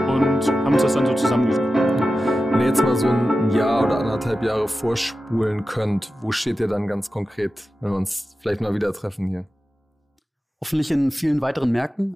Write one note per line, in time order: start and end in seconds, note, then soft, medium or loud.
0.00 1.71 F#1 medium
0.00 1.71 F#2 medium
0.00 0.14 A3 medium
0.00 0.14 C#4 medium
0.00 0.21 F#4 medium
0.00 0.22 A4 loud
0.20 0.39 A3 medium
0.20 0.40 C#4 medium
0.20 0.40 F#4 medium
0.20 0.40 A4 medium
0.46 0.65 A3 medium
0.46 0.65 C#4 medium
0.46 0.66 F#4 medium
0.46 0.66 A4 medium
0.71 0.91 A3 medium
0.71 0.91 C#4 medium
0.71 0.91 F#4 medium
0.71 0.92 C5 medium
0.97 1.16 A3 medium
0.97 1.17 C#4 medium
0.97 1.17 F#4 medium
0.97 1.17 C5 medium
1.22 1.42 A3 medium
1.22 1.42 C#4 medium
1.22 1.43 F#4 medium
1.22 1.43 A4 medium
1.48 1.68 A3 medium
1.48 1.68 C#4 medium
1.48 1.68 F#4 medium
1.48 1.69 C5 medium
1.74 3.76 F#1 medium
1.74 3.76 F#2 medium
1.74 1.94 A3 medium
1.74 1.94 C#4 medium
1.74 1.94 F#4 medium
1.74 1.95 C5 medium
2.00 2.19 A3 medium
2.00 2.19 C#4 medium
2.00 2.20 F#4 medium
2.00 2.20 A4 medium
2.25 2.45 A3 medium
2.25 2.45 C#4 medium
2.25 2.45 F#4 medium
2.25 2.46 A4 medium
2.51 2.71 A3 medium
2.51 2.71 C#4 medium
2.51 2.71 F#4 medium
2.51 2.72 A4 medium
2.76 2.96 A3 medium
2.76 2.96 C#4 medium
2.76 2.97 F#4 medium
2.76 2.97 A4 medium
3.02 3.22 A3 medium
3.02 3.22 C#4 medium
3.02 3.23 F#4 medium
3.02 3.23 G#4 medium
3.27 3.47 A3 medium
3.27 3.48 C#4 medium
3.27 3.48 F#4 medium
3.27 3.48 A4 medium
3.53 3.73 A3 medium
3.53 3.73 C#4 soft
3.53 3.74 F#4 medium
3.53 3.74 G#4 medium
3.76 8.64 C#2 medium
3.76 8.60 C4 medium
3.76 8.63 C#4 medium
3.81 8.65 F4 medium
3.81 8.68 G#4 medium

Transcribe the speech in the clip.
Und haben uns das dann so zusammengesucht. Wenn ihr jetzt mal so ein Jahr oder anderthalb Jahre vorspulen könnt, wo steht ihr dann ganz konkret, wenn wir uns vielleicht mal wieder treffen hier? Hoffentlich in vielen weiteren Märkten.